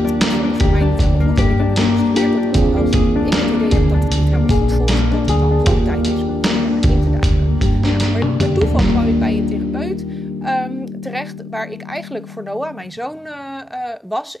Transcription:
Already playing: D#2 A#3 D4 F4 G4
0.05 D4
0.21 A#3, snare, closed hi-hat
0.43 D4
0.60 D2 G4, kick, closed hi-hat
0.81 D4
0.99 D2, kick, closed hi-hat
1.20 A#3
1.37 G2 G4, kick, closed hi-hat
1.59 D4
1.76 A#3, snare, closed hi-hat
1.99 D4
2.14 A#3 D4 F4 G4, closed hi-hat
2.37 D4
2.52 D#2 C4 D4 F4, kick, closed hi-hat
2.57 G#4
2.76 A#3
2.93 G#4, kick, closed hi-hat
3.15 D4
3.32 A#3, snare, closed hi-hat
3.55 D4
3.71 D2 G#4, kick, closed hi-hat
3.94 D4
4.10 D2, closed hi-hat
4.33 A#3
4.49 A#1 G#4, kick, closed hi-hat
4.72 D4
4.88 A#3, snare, closed hi-hat
5.11 D4
5.27 D2 G#4, closed hi-hat
5.51 D4
5.64 D#2 A#3 D4 F4, kick, closed hi-hat
5.69 G4
5.89 A#3
6.05 G4, closed hi-hat
6.28 D4
6.44 A#3, snare, closed hi-hat
6.68 D4
6.83 D2 G4, kick, closed hi-hat
7.07 D4
7.23 D2, kick, closed hi-hat
7.45 A#3
7.61 G2 G4, kick, closed hi-hat
7.83 D4, snare
8.00 A#3, snare, closed hi-hat
8.22 D4, high tom
8.40 G4, closed hi-hat, mid tom
8.61 D4, floor tom
8.73 D#3 A#3
8.77 D#2 G3 D4 F4, kick, snare
8.84 A#3 G4
8.89 D4
8.94 G4

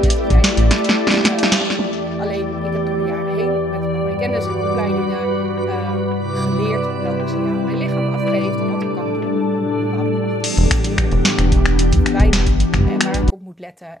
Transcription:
Already playing: A3 E4 G4 D5
0.03 kick, closed hi-hat
0.10 closed hi-hat
0.30 A1, kick, closed hi-hat
0.44 snare
0.57 A1, closed hi-hat
0.71 snare, closed hi-hat
0.84 closed hi-hat
0.89 snare
1.07 snare
1.10 snare, closed hi-hat
1.14 snare
1.17 snare
1.21 snare
1.24 snare, closed hi-hat
1.27 snare
1.31 snare
1.39 closed hi-hat
1.43 snare
1.52 snare
1.61 snare
1.65 closed hi-hat
1.70 snare, closed hi-hat
1.79 E2 E3 G4 D5, snare, closed hi-hat
1.86 closed hi-hat
2.20 closed hi-hat
2.33 closed hi-hat
2.74 closed hi-hat
2.87 closed hi-hat
3.01 closed hi-hat
3.28 closed hi-hat
3.41 closed hi-hat
3.55 closed hi-hat
3.82 closed hi-hat
3.95 G2 G3 F#4 B4, closed hi-hat
4.09 closed hi-hat
4.36 closed hi-hat
4.49 closed hi-hat
4.90 closed hi-hat
4.99 closed hi-hat
5.03 closed hi-hat
5.08 closed hi-hat
5.17 closed hi-hat
5.57 closed hi-hat
5.71 closed hi-hat
5.98 closed hi-hat
6.11 C3 G3 E4, closed hi-hat
6.52 closed hi-hat
6.66 closed hi-hat
7.06 closed hi-hat
7.20 closed hi-hat
7.33 closed hi-hat
7.74 closed hi-hat
7.87 closed hi-hat
8.14 closed hi-hat
8.28 A2 D4 A4, closed hi-hat
8.41 closed hi-hat
8.68 closed hi-hat
8.82 closed hi-hat
9.22 closed hi-hat
10.44 E3 B3 D4 G4, closed hi-hat, crash
10.57 E1, closed hi-hat
10.71 finger snap, kick, closed hi-hat
10.84 closed hi-hat
10.98 finger snap, kick, closed hi-hat
11.11 E1, closed hi-hat
11.25 snare
11.38 E1, finger snap, closed hi-hat
11.52 kick, closed hi-hat
11.66 finger snap, closed hi-hat
11.79 closed hi-hat
11.92 E2, kick, closed hi-hat
12.06 finger snap, closed hi-hat
12.20 E1, kick, closed hi-hat
12.33 finger snap, snare, closed hi-hat
12.47 G1, kick, closed hi-hat
12.60 G3 D4 F#4 B4, closed hi-hat
12.74 G1, finger snap, kick, closed hi-hat
12.76 kick
12.78 kick
12.80 kick
12.83 kick
12.85 kick
13.01 finger snap, closed hi-hat
13.14 kick, closed hi-hat
13.23 kick

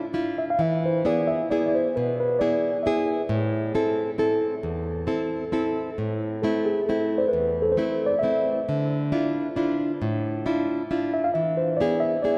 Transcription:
0.13 D4 E4 F4
0.38 E5
0.50 F5
0.59 E3 E5
0.86 C5
1.05 B3 E4 G#4 D5
1.28 E5
1.50 B3 E4 G#4 D5
1.68 D5
1.75 C5
1.96 B2 B4
2.20 B4
2.39 B3 E4 G#4 D5
2.83 B3 E4 G#4 E5
3.29 A2
3.75 C4 E4 A4
4.18 C4 E4 A4
4.63 E2
5.07 C4 E4 A4
5.52 C4 E4 A4
5.98 A2
6.42 A3 C4 E4 A4
6.66 G#4
6.86 A3 C4 E4 A4
7.18 C5 D5
7.28 B4
7.33 E2
7.62 A4
7.72 C5
7.77 A3 C4 E4
8.06 D5
8.19 A3 E5
8.23 C4 E4
8.69 D3
9.12 D4 E4 F4
9.56 D4 E4 F4
10.02 A2
10.46 D4 E4 F4
10.91 D4 E4 F4
11.14 E5
11.24 F5
11.34 E3 E5
11.57 C5
11.77 B3 E4 D5
11.81 G#4
12.00 E5
12.22 B3 E4 G#4 D5

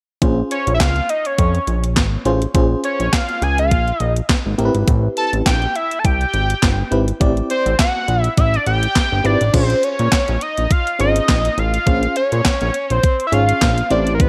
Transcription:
0.22 A#1 C#4 F4 G#4 C5, kick, closed hi-hat
0.51 C#5, closed hi-hat
0.67 A#1, closed hi-hat
0.74 E5
0.80 C#2 F5, kick, snare, clap, closed hi-hat
0.96 closed hi-hat
1.09 D#5, closed hi-hat
1.25 C#5, closed hi-hat
1.38 F2, kick, closed hi-hat
1.55 closed hi-hat
1.67 A#1, closed hi-hat
1.84 closed hi-hat
1.96 G#1, kick, snare, clap, closed hi-hat
2.25 A1 C#4 F4 G#4 C5, closed hi-hat
2.42 closed hi-hat
2.54 A#1 C#4 F4 G#4 C5, kick, closed hi-hat
2.84 C#5, closed hi-hat
3.00 A#1, closed hi-hat
3.13 F5, kick, snare, clap, closed hi-hat
3.29 closed hi-hat
3.42 C#2 G#5, closed hi-hat
3.58 F5, closed hi-hat
3.71 A#1, kick, closed hi-hat
3.88 closed hi-hat
4.00 A#1 D#5, closed hi-hat
4.16 closed hi-hat
4.29 kick, snare, clap, closed hi-hat
4.46 G#1
4.58 A1 C4 E4 G4 A#4, closed hi-hat
4.65 B4
4.75 G#1, closed hi-hat
4.87 A1, kick, closed hi-hat
5.17 A5, closed hi-hat
5.33 A1, closed hi-hat
5.46 A#1 G5, kick, snare, clap, closed hi-hat
5.62 closed hi-hat
5.75 E5, closed hi-hat
5.91 closed hi-hat
5.99 A5
6.05 C2 G5, kick, closed hi-hat
6.21 closed hi-hat
6.34 G#1, closed hi-hat
6.50 closed hi-hat
6.62 G1, kick, snare, clap, closed hi-hat
6.91 G#1 C4 E4 G4 B4, closed hi-hat
7.08 closed hi-hat
7.20 A1 C4 E4 G4 D5, kick, closed hi-hat
7.37 closed hi-hat
7.50 C5, closed hi-hat
7.66 A1, closed hi-hat
7.79 F#5, kick, snare, clap, closed hi-hat
8.08 A#1, closed hi-hat
8.22 E5, closed hi-hat
8.37 A1 E5, kick, closed hi-hat
8.54 closed hi-hat
8.66 A1 G5, closed hi-hat
8.83 closed hi-hat
8.96 kick, snare, clap, closed hi-hat
9.12 G1
9.24 G#1 C4 E4 G4 B4 D5, closed hi-hat
9.41 A1, closed hi-hat
9.53 A#1 C#4 F4 G#4 C5, kick, closed hi-hat, crash
9.70 closed hi-hat
9.83 C#5, closed hi-hat
9.99 A#2, closed hi-hat
10.12 kick, snare, clap, closed hi-hat
10.28 A#1, closed hi-hat
10.41 D#5, closed hi-hat
10.57 A#1, closed hi-hat
10.71 F5, kick, closed hi-hat
10.87 closed hi-hat
10.99 G#1 C#4 F4 G#4 C5 D#5, closed hi-hat
11.16 closed hi-hat
11.29 A#1, kick, snare, clap, closed hi-hat
11.45 closed hi-hat
11.58 A1 F5, closed hi-hat
11.74 closed hi-hat
11.86 A#1 C#4 F4 G#4 C5, kick, closed hi-hat
12.03 closed hi-hat
12.16 C#5, closed hi-hat
12.32 A#2, closed hi-hat
12.45 kick, snare, clap, closed hi-hat
12.61 A#1, closed hi-hat
12.74 closed hi-hat
12.90 A#1 C5, closed hi-hat
13.03 kick, closed hi-hat
13.20 closed hi-hat
13.27 E5
13.32 G#1 C#4 F4 G#4 C#5 F5, closed hi-hat
13.49 closed hi-hat
13.61 A#1, kick, snare, clap, closed hi-hat
13.78 closed hi-hat
13.90 A1 C4 E4 G4 C5 D5, closed hi-hat
14.07 closed hi-hat
14.15 A#4
14.20 B4, kick, closed hi-hat

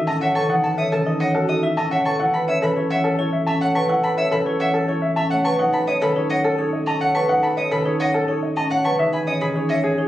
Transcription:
Already playing: D#3 E3 C#4 E4 A4 E5
0.07 C#4 D#5 A5
0.21 F#3 C#5 E5 F#5
0.35 E3 A4 A5 C#6
0.50 E3 D#4 F#5
0.64 A4 A5
0.78 C#4 C#5 E5 D#6
0.92 D#3 A4 A5
1.06 D#4 D#5
1.20 C#5 D#5 F#5
1.35 F#4 A4
1.49 D#4 D#5 D#6
1.63 E4 E5
1.77 C#4 D#5 A5
1.91 F#3 C#5 E5 F#5
2.05 E3 A4 A5 C#6
2.20 F#3 E4 A4 F#5
2.34 B4 A5 B5
2.48 C#4 C#5 E5 E6
2.62 E3 A4 B4 B5
2.76 E4 C#5
2.90 C#5 E5 F#5
3.04 A4
3.19 E4 C#5
3.33 E5
3.47 C#4 E5 A5
3.61 A3 C#5 F#5
3.75 F#3 B4 A5 C#6
3.89 F#3 E4 F#5
4.03 B4 A5 B5
4.18 C#4 C#5 E5 E6
4.31 E3 A4 B4 B5
4.46 E4 C#5
4.60 C#5 E5 F#5
4.74 A4
4.88 E4 C#5
5.02 E5
5.16 C#4 E5 A5
5.30 A3 C#5 F#5
5.44 F#3 B4 A5 C#6
5.59 F#3 D#4 A4 F#5
5.73 B4 A5 B5
5.87 C#4 C#5 D#5 D#6
6.01 D#3 A4 B4 B5
6.16 D#4 C#5
6.30 C#5 D#5 F#5
6.44 A4
6.59 D#4 C#5
6.73 D#5
6.86 C#4 D#5 A5
7.01 A3 C#5 F#5
7.15 F#3 B4 A5 C#6
7.29 F#3 D#4 F#5
7.43 B4 A5 B5
7.57 C#4 C#5 D#5 D#6
7.71 D#3 A4 B4 B5
7.86 D#4 C#5
8.00 C#5 D#5 F#5
8.14 A4
8.28 D#4 C#5
8.43 D#5
8.56 C#4 D#5 A5
8.70 A3 C#5 F#5
8.85 F#3 B4 A5 C#6
8.99 E3 D#4 G#4 E5
9.13 B4 G#5 B5
9.27 C#4 C#5 D#5 D#6
9.41 D#3 G#4 B5
9.55 D#4 C#5
9.69 C#5 D#5 E5
9.84 G#4
9.98 D#4 C#5

